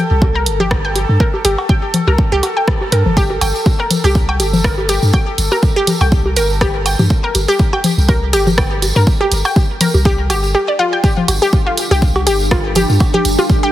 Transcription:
Already playing: A4
0.11 C2
0.22 kick, low bongo
0.35 A#4
0.46 G1, closed hi-hat
0.60 G4, low bongo, low conga
0.71 kick, cross-stick, cowbell
0.85 G5
0.96 closed hi-hat, low bongo
1.09 G2
1.20 A#4, kick
1.34 low bongo
1.45 G1 G4, closed hi-hat
1.58 cowbell
1.69 G5, kick, low bongo
1.94 closed hi-hat, low conga
2.07 C2 A#4, low bongo
2.18 kick
2.32 C2 G4
2.43 closed hi-hat, cowbell, low bongo
2.57 G5
2.68 kick, cross-stick
2.81 low bongo
2.92 G2 A#4, closed hi-hat
3.06 G1, low conga
3.17 G4, kick, tambourine
3.30 low bongo
3.41 G1 G5, closed hi-hat, tambourine, cowbell
3.56 tambourine
3.66 kick, tambourine, low bongo
3.80 A#4
3.91 closed hi-hat, tambourine, low conga
4.04 C2 G4, tambourine, low bongo
4.15 kick, tambourine
4.29 G5, cowbell
4.40 G1, closed hi-hat, tambourine, low bongo
4.53 tambourine, low conga
4.64 A#4, kick, cross-stick, tambourine
4.78 low bongo
4.89 G4, closed hi-hat, tambourine
5.03 G2, tambourine
5.13 G5, kick, tambourine, cowbell, low bongo
5.38 G1, closed hi-hat, tambourine
5.52 A#4, tambourine, low bongo
5.62 kick, tambourine
5.76 G4
5.87 closed hi-hat, tambourine, low bongo, low conga
6.01 C2 G5, tambourine, cowbell
6.12 kick, tambourine
6.26 low bongo
6.36 G1 A#4, closed hi-hat, tambourine
6.50 tambourine
6.61 G4, kick, cross-stick, low bongo
6.86 G5, closed hi-hat, tambourine, cowbell
6.99 G2, tambourine, low bongo, low conga
7.10 kick, tambourine
7.24 A#4
7.35 G1, closed hi-hat, tambourine, low bongo
7.48 G4, tambourine
7.59 kick, tambourine
7.73 G5, cowbell, low bongo
7.84 closed hi-hat, tambourine, low conga
7.98 C2, tambourine
8.09 A#4, kick, tambourine, low bongo
8.33 G1 G4, closed hi-hat, tambourine
8.47 tambourine, low bongo, low conga
8.58 G5, kick, cross-stick, tambourine, cowbell
8.82 closed hi-hat, tambourine, low bongo
8.96 G2 A#4, tambourine
9.07 kick, tambourine
9.21 G4, low bongo
9.32 G1, closed hi-hat, tambourine
9.45 G5, tambourine, cowbell
9.56 kick, tambourine, low bongo
9.81 A#4, closed hi-hat, tambourine, low conga
9.94 C2, tambourine, low bongo
10.05 G4, kick, tambourine
10.30 G1 G4, closed hi-hat, tambourine, cowbell, low bongo
10.44 tambourine
10.55 G4
10.68 D5
10.79 F4
10.93 G5
11.04 D4 G4 A4, kick, tambourine
11.17 low conga
11.28 G1 G4, closed hi-hat, tambourine, cowbell, low bongo
11.42 G4 G5, tambourine
11.53 kick, tambourine, low bongo
11.66 F4
11.78 closed hi-hat, tambourine
11.91 C2 G4, tambourine, low bongo
12.02 kick, tambourine
12.16 cowbell, low bongo
12.27 G1 G4, closed hi-hat, tambourine
12.40 tambourine
12.51 F4, kick, cross-stick, tambourine, low bongo
12.75 G4, closed hi-hat, tambourine, low bongo, low conga
12.89 G2, tambourine
13.00 kick, tambourine, cowbell
13.14 G4, low bongo, low conga
13.25 G1, closed hi-hat, tambourine
13.38 F4, tambourine, low bongo
13.50 kick, tambourine
13.63 G4

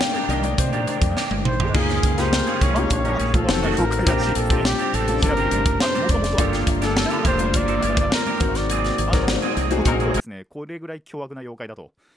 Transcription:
Already playing: C3 D#3 A#3 D4 D5 F5 G5
0.00 snare, muted conga, high conga
0.14 D#3 A#3 D4 G4, closed hi-hat, muted conga
0.29 C2 D#3 A#3 D4 G4 D#5, closed hi-hat, low conga
0.43 D5, muted clean electric guitar stroke, closed hi-hat, high conga
0.58 C3 C5, muted clean electric guitar stroke, kick, closed hi-hat, low conga
0.72 A#2 D#3 A#3 D4 G4, closed hi-hat
0.87 D#3 A#3 D4 G4, closed hi-hat, high conga
1.01 F2, muted clean electric guitar stroke, kick, closed hi-hat, high conga
1.16 D#3 A#3 D4 G4, snare, muted conga
1.30 G1, muted clean electric guitar stroke, high tom, high conga
1.45 A1 C5, muted clean electric guitar stroke, mid tom
1.60 A#1 D#3 A#3 D4 G4, floor tom
1.74 C#2 C#3 F3 G#3 A#3 C#4 D#4 F4 G#4 F5, kick, crash
1.89 snare, closed hi-hat
2.03 C#2, muted clean electric guitar stroke, kick, closed hi-hat
2.17 F3 A#3 C#4 D#4 F4 G4 G#4 C5, snare, closed hi-hat
2.32 muted clean electric guitar stroke, snare, muted conga, high conga
2.47 F3 A#3 C#4 G#4, closed hi-hat, muted conga
2.61 C2 F3 A#3 C#4 G#4 C#5, kick, closed hi-hat, low conga
2.76 A#3 D#4 F4 G4, muted clean electric guitar stroke, closed hi-hat, high conga
2.90 A#1 C#5, muted clean electric guitar stroke, kick, closed hi-hat, low conga
3.05 F3 A#3 C#4 A#4, closed hi-hat, muted conga
3.19 A#1 F3 A#3 C#4 G#4, closed hi-hat, high conga
3.34 A4, muted clean electric guitar stroke, kick, closed hi-hat, high conga
3.48 F1 D#3 F#3 A3 C4 D#4 F#4 A4, muted clean electric guitar stroke, snare
3.63 D#3 A3 C4 F#4, closed hi-hat, muted conga, high conga
3.77 A1 A#4, muted clean electric guitar stroke, closed hi-hat
3.92 muted clean electric guitar stroke, closed hi-hat
4.06 A#1 C3 G3 A#3 C4 D4 F4 G4, kick, closed hi-hat
4.21 snare, closed hi-hat, muted conga
4.35 A#1 A4, muted clean electric guitar stroke, closed hi-hat
4.50 G3 C4 D4 F4 G4, kick, closed hi-hat
4.64 G4, muted clean electric guitar stroke, snare, muted conga, high conga
4.79 G3 C4 D4 G4, closed hi-hat
4.93 A1 G3 C4 D4 G4 A4, closed hi-hat, low conga
5.08 C4 C#4 F4 A5, muted clean electric guitar stroke, closed hi-hat, high conga
5.15 D4
5.22 G1 A#4, muted clean electric guitar stroke, kick, closed hi-hat, muted conga, low conga
5.37 G3 C4 D4 G4, closed hi-hat, muted conga
5.51 G1 G3 C4 D4 G4, closed hi-hat, high conga
5.66 muted clean electric guitar stroke, kick, closed hi-hat, high conga
5.80 C5, muted clean electric guitar stroke, snare
5.94 G3 C4 D4 G4, closed hi-hat, high conga
6.09 F1 D5, muted clean electric guitar stroke, kick, closed hi-hat
6.23 muted clean electric guitar stroke, snare, closed hi-hat
6.38 G1 D3 F3 G3 A#3 D4 F4 G4 A4, kick, closed hi-hat, muted conga
6.53 snare, closed hi-hat, muted conga
6.67 G1, muted clean electric guitar stroke, kick, closed hi-hat
6.81 F3 A3 A#3 D4 F4 G4 A4, snare, closed hi-hat
6.87 A#3
6.96 muted clean electric guitar stroke, snare, high conga
7.10 F3 A#3 D4 G4, closed hi-hat
7.25 F1 F3 A#3 D4 G4 C5, kick, closed hi-hat, low conga
7.39 A#3 D4 F4 C5, muted clean electric guitar stroke, closed hi-hat, high conga
7.54 G1 D5, muted clean electric guitar stroke, kick, closed hi-hat, low conga
7.68 F3 A#3 D4 A4, closed hi-hat
7.83 G1 F3 A#3 D4 G4, closed hi-hat, high conga
7.97 D5, muted clean electric guitar stroke, kick, closed hi-hat, high conga
8.12 A#4, muted clean electric guitar stroke, snare
8.27 F3 A#3 D4 G4, closed hi-hat, high conga
8.40 G#1 C3 G#3 C4 D#4 F#4 A#4, muted clean electric guitar stroke, kick, closed hi-hat
8.55 D5, muted clean electric guitar stroke, snare, closed hi-hat
8.70 F#3 A#3 C4 G#4, closed hi-hat
8.84 snare, closed hi-hat, muted conga
8.98 G#1, muted clean electric guitar stroke, closed hi-hat
9.12 F#3 A#3 C4 D#4 F#4 G#4 A#4, kick, snare, closed hi-hat
9.27 muted clean electric guitar stroke, snare, muted conga, high conga
9.42 F#3 A#3 C4 G#4, closed hi-hat, muted conga
9.57 C2 F#3 A#3 C4 G#4, closed hi-hat, low conga
9.71 C4 D#4 F#4 G#4, muted clean electric guitar stroke, closed hi-hat, high conga
9.85 A#1 F#3 D#4 A#4, muted clean electric guitar stroke, kick, closed hi-hat, muted conga, low conga
10.00 F#3 A#3 C4 G#4, closed hi-hat, muted conga
10.14 G#1 F#3 A#3 C4 D#4 G#4 A#4, closed hi-hat, high conga

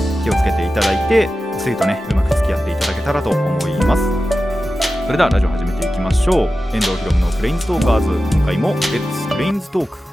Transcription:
Already playing: D2 G3 C4 D4 E4 F#4 G4 A4 C5 D5 E5 A5
0.31 D2 G5, kick, closed hi-hat
0.82 G5, clap, closed hi-hat
1.81 E5, closed hi-hat
2.11 D2, kick
2.31 D2 D5, kick, closed hi-hat
2.81 clap, closed hi-hat
3.31 D3 C5, closed hi-hat
3.61 closed hi-hat
3.78 G3 B3 B4 E5 F#5 D6, kick
3.82 E1 D4 E4, closed hi-hat
3.86 F#4
4.31 D5, closed hi-hat
4.80 E5, clap, closed hi-hat
5.31 E1, kick
5.82 D5, closed hi-hat
6.11 E1, kick
6.32 closed hi-hat
6.81 clap, closed hi-hat
7.10 E1, kick
7.32 closed hi-hat
7.61 B1, closed hi-hat
7.78 A3 C4 D4
7.82 D2 E4 C5 A5, kick, closed hi-hat
7.86 G4
8.32 D3, kick, closed hi-hat
8.82 clap, closed hi-hat
9.31 D5

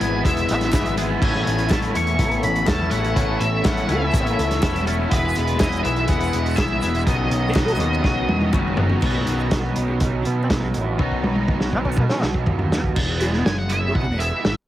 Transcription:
Already playing: G#3 B4 E5 G#5 B5
0.00 G#1 E3 G#3 B3 E4 G#4, closed hi-hat
0.23 E1 E3 G#3 B3 E4 G#4 E5, kick, closed hi-hat
0.37 closed hi-hat
0.49 A1, closed hi-hat
0.61 snare, closed hi-hat
0.71 G#1 E3 G#3 B3 E4 G#4, kick, snare, clap, closed hi-hat
0.85 closed hi-hat
0.96 E3 G#3 B3 E4 G#4, closed hi-hat
1.20 A1 A2 E3 A3 B3 C#4 E4 A4 C#5, kick, crash
1.25 G#5
1.35 snare
1.47 A1, closed hi-hat
1.58 closed hi-hat
1.69 A1 A2 E3 A3 B3 C#4 E4 A4 C#5 A5, kick, snare, clap, closed hi-hat
1.82 closed hi-hat
1.94 E2 A2 E3 A3 B3 C#4 E4 A4 C#5 C#6, closed hi-hat
2.07 closed hi-hat
2.18 A1 A2 E3 A3 B3 C#4 E4 A4 C#5, kick, closed hi-hat
2.31 closed hi-hat
2.43 A1 B5, closed hi-hat
2.55 closed hi-hat
2.66 E2 A2 E3 A3 B3 C#4 E4 A4 C#5 A5, kick, snare, clap, closed hi-hat
2.90 A1 A2 E3 A3 B3 C#4 E4 A4 C#5 F#5, closed hi-hat
3.04 closed hi-hat
3.14 A1 A2 E3 A3 B3 C#4 E4 A4 C#5, kick, closed hi-hat
3.40 A1 E5, closed hi-hat
3.63 A1 A2 E3 A3 B3 C#4 E4 A4 C#5 F#5, kick, snare, clap, closed hi-hat
3.77 closed hi-hat
3.87 C#2 A2 E3 A3 B3 C#4 E4 A4 C#5, closed hi-hat
3.92 E5
4.12 A1 A2 E3 A3 B3 C#4 E4 A4 C#5, kick, closed hi-hat
4.27 closed hi-hat
4.39 C#2, closed hi-hat
4.51 snare, closed hi-hat
4.61 E1 A2 E3 A3 B3 C#4 E4 A4 C#5, kick, snare, clap, closed hi-hat
4.76 closed hi-hat
4.85 A2 E3 A3 B3 C#4 E4 A4 C#5, closed hi-hat
5.09 E1 E3 G#3 B3 E4 G#4 B4, kick, closed hi-hat
5.13 G#4 E5
5.36 E1, closed hi-hat
5.47 closed hi-hat
5.58 E1 E3 G#3 B3 E4 G#4 D#5, kick, snare, clap, closed hi-hat
5.72 closed hi-hat
5.82 B1 E3 G#3 B3 E4 G#4 E5, closed hi-hat
5.96 closed hi-hat
6.08 E1 E3 G#3 B3 E4 G#4 F#5, kick, closed hi-hat
6.20 closed hi-hat
6.33 E1, closed hi-hat
6.46 closed hi-hat
6.55 B1 E3 G#3 B3 E4 G#4 E5, kick, snare, clap, closed hi-hat
6.81 E1 E3 G#3 B3 E4 G#4, closed hi-hat
6.95 closed hi-hat
7.06 B1 B2 D#3 F#3 B3 C#4 D#4 F#4 C#5 D#5, kick, closed hi-hat
7.30 B1, closed hi-hat
7.53 B1 B2 D#3 F#3 B3 C#4 D#4 F#4, kick, snare, clap, closed hi-hat
7.68 closed hi-hat
7.78 D#2 B2 D#3 F#3 B3 C#4 D#4 F#4, closed hi-hat
8.02 B1 B2 D#3 F#3 B3 C#4 D#4 F#4, kick, snare
8.28 E2, high tom
8.41 high tom
8.53 F#1 B2 D#3 F#3 B3 C#4 D#4 F#4, kick, clap, mid tom
8.77 B2 D#3 F#3 B3 C#4 D#4 F#4, floor tom
8.90 floor tom
9.01 B1 B2 D#3 F#3 B3 C#4 D#4 F#4, kick, crash
9.27 B1, closed hi-hat
9.51 B1, kick, snare, closed hi-hat
9.76 B1, closed hi-hat
10.00 B1, kick, closed hi-hat
10.25 B2, closed hi-hat
10.50 B1, kick, snare, closed hi-hat
10.74 A1, closed hi-hat
10.98 B1 B2 D#3 F#3 B3 C#4 D#4 F#4, kick
11.12 kick
11.23 B1, high tom
11.36 high tom
11.48 B1, kick, mid tom
11.61 snare
11.73 B1, kick
11.85 kick
11.97 B2, kick, mid tom
12.09 snare
12.22 B1, snare
12.34 kick
12.46 D#2, kick, floor tom
12.59 floor tom
12.72 snare
12.84 kick
12.96 E1 E2, kick, crash
13.19 E3 G#3 B3 E4, closed hi-hat
13.33 snare
13.45 F#1 G#5, snare
13.59 F#5
13.69 E3 G#3 B3 E4 E5, closed hi-hat
13.95 B1 B2 F#5, kick
14.08 E1 E2
14.18 E3 G#3 B3 E4 E5, closed hi-hat
14.44 G#1 G#2, snare

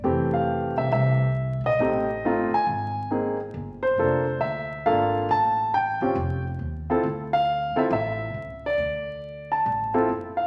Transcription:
0.04 F1 E3 A3 C4 G4
0.33 F5
0.77 C2 E5
0.92 C2 E5
1.64 A#1 D#5
1.79 A1 A3 C4 D#4 G4
2.25 A3 C4 D#4 F4
2.51 G#5, muted upright bass stroke
2.67 G#1
3.11 A#3 C4 D#4 G#4
3.54 G1
3.83 C5
3.98 F1 A#3 D4 F4 A4
4.41 D2 E5
4.86 G#1 A#3 D4 F4 A4 F5
5.29 A1 A5
5.74 G5
6.01 G1 C4 C#4 F4 G4
6.15 F1
6.59 D#2
6.90 C4 E4 F4 A4
7.03 D2
7.33 F5
7.75 C4 E4 F4 A4 E5, muted upright bass stroke
7.90 A1 E5
8.34 C#2
8.66 D5
8.78 D2
9.52 A5
9.66 A1
9.94 C4 E4 F4 A4
10.09 F#1
10.37 F5

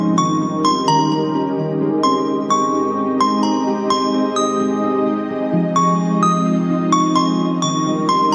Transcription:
Already playing: C#4 D#4 G4 A#4 D#5
0.18 D#3 C#6
0.42 G3
0.65 C6
0.88 D#3 A#5
1.11 G3
1.34 C#4
1.58 D#3
1.81 G#3 C4 D#4
2.03 C4 C6
2.50 G#3 C#6
2.97 G4
3.21 G#3 C6
3.43 C4 A#5
3.67 G4
3.90 G#3 C6
4.14 C4
4.36 D#6
4.60 G#3
4.84 C4
5.06 G4
5.30 G#3
5.52 F3 C4 F4
5.76 G#3 C#6
6.23 F3 D#6
6.69 D#4
6.92 F3 C#6
7.16 G#3 C6
7.39 C#4 G4 A#4
7.62 D#3 C#6
7.86 G3
8.09 C6

